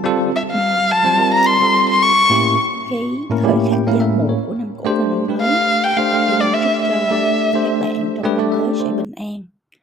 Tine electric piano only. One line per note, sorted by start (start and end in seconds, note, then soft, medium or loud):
0.04 0.30 G3 loud
0.04 0.30 C4 medium
0.04 0.31 F4 medium
0.04 0.31 A4 loud
0.33 0.40 F4 soft
0.33 0.41 A4 soft
1.03 1.16 G3 medium
1.03 1.16 C4 medium
1.03 1.17 F4 medium
1.03 1.17 C5 medium
1.17 1.56 G3 medium
1.17 1.56 C4 medium
1.17 1.57 F4 medium
1.17 1.57 A#4 medium
1.60 2.11 G3 medium
1.60 2.11 C4 medium
1.60 2.11 F4 medium
1.60 2.12 A4 medium
2.17 2.24 F4 soft
2.17 2.24 A4 soft
2.29 2.56 A2 medium
2.29 2.56 A#3 medium
2.29 2.56 C#4 medium
2.29 2.56 E4 medium
2.29 2.57 G4 loud
3.30 3.42 A2 medium
3.30 3.42 A#3 medium
3.30 3.42 C#4 medium
3.30 3.42 E4 medium
3.30 3.43 A#4 loud
3.43 3.82 A2 medium
3.43 3.82 A#3 medium
3.43 3.83 C#4 medium
3.43 3.83 E4 medium
3.43 3.83 G4 medium
3.72 3.86 G5 medium
3.87 4.37 A2 medium
3.87 4.37 A#3 medium
3.87 4.37 C#4 medium
3.87 4.38 E4 medium
3.87 4.38 A#4 medium
3.87 3.99 F5 medium
4.00 4.26 E5 medium
4.29 4.55 C#5 medium
4.43 4.50 E4 soft
4.43 4.51 A4 soft
4.85 5.23 A3 medium
4.85 5.24 D4 medium
4.85 5.24 G4 medium
4.85 5.24 C5 loud
5.28 5.91 A3 medium
5.28 5.91 D4 medium
5.28 5.92 G4 medium
5.28 5.92 B4 medium
5.97 6.11 A3 medium
5.97 6.11 D4 medium
5.97 6.11 G4 medium
5.97 6.12 C5 medium
6.13 7.02 A3 medium
6.13 7.02 D4 medium
6.13 7.02 G4 medium
6.13 7.03 C5 medium
7.11 7.50 A3 medium
7.11 7.50 D4 medium
7.11 7.50 G4 medium
7.11 7.50 D5 medium
7.53 8.17 A3 medium
7.53 8.17 D4 medium
7.53 8.18 G4 medium
7.53 8.18 C5 medium
8.24 8.37 A3 loud
8.24 8.38 D4 medium
8.24 8.38 G4 medium
8.24 8.38 B4 loud
8.24 8.50 G5 medium
8.38 9.05 A3 medium
8.38 9.05 D4 medium
8.38 9.05 G4 medium
8.38 9.05 D5 medium
8.52 8.78 E5 medium
8.80 9.05 C5 medium